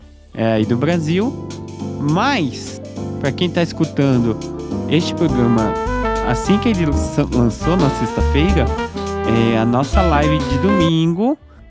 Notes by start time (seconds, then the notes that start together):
0.57 G2 D3
0.63 A3 C4, open hi-hat
0.69 F4
0.92 closed hi-hat
1.10 open hi-hat
1.21 D3 F3 G3 E4, open hi-hat
1.50 cross-stick, closed hi-hat
1.68 open hi-hat
1.79 G2 D3 A3 C4 F4, open hi-hat
2.08 closed hi-hat
2.26 open hi-hat
2.37 open hi-hat
2.53 G4
2.67 C5, cross-stick, closed hi-hat
2.83 D5, open hi-hat
2.96 G2 D3 A3 C4 F4, open hi-hat
3.25 closed hi-hat
3.43 open hi-hat
3.54 open hi-hat
3.74 E5
3.83 D5, cross-stick, closed hi-hat
3.93 C5
4.01 G4, open hi-hat
4.11 D2 D3 F3 C4, open hi-hat
4.16 E4
4.41 F4, closed hi-hat
4.57 A4, open hi-hat
4.70 G2 G3 A#3 B3 D#4 F4, open hi-hat
4.99 D#3 D#4, cross-stick, closed hi-hat
5.17 open hi-hat
5.27 C2 G3 B3 D4 E4 G4, open hi-hat
5.57 A3 A4, closed hi-hat
5.75 muted upright bass stroke, open hi-hat
5.85 G1 B3 B4, open hi-hat
6.03 A3 A4
6.15 cross-stick, closed hi-hat
6.34 open hi-hat
6.43 F1 G3 G4, open hi-hat
6.69 D3 D4
6.74 D#3 D#4, closed hi-hat
6.91 D#2 G3 A3 C4 D#4, open hi-hat
7.02 C2, open hi-hat
7.32 G3 A3 C4 D#4, cross-stick, closed hi-hat
7.50 B1, open hi-hat
7.60 A#1 G3 G4, open hi-hat
7.77 G3 A3 C4 D4 F4 A4, snare, ride
8.06 A#3 A#4, muted upright bass stroke, open hi-hat
8.19 D2, open hi-hat
8.36 G3 G4
8.48 D2 G3 C4 D4 G4, cross-stick, closed hi-hat
8.65 A3 A4, open hi-hat
8.76 E2 A#3 A#4, open hi-hat
8.94 G3 G4, snare
9.06 closed hi-hat
9.24 G3 B3 C#4 E4, open hi-hat
9.35 A1, open hi-hat
9.82 snare
9.91 D2 E4 E5, kick, crash
10.11 F3 A3 C4 D4 E4 D5
10.20 C4 C5, closed hi-hat
10.37 B3 B4, snare, ride
10.50 F2
10.66 F3 A3 C4 C5
10.71 E4
10.80 F#2, cross-stick, closed hi-hat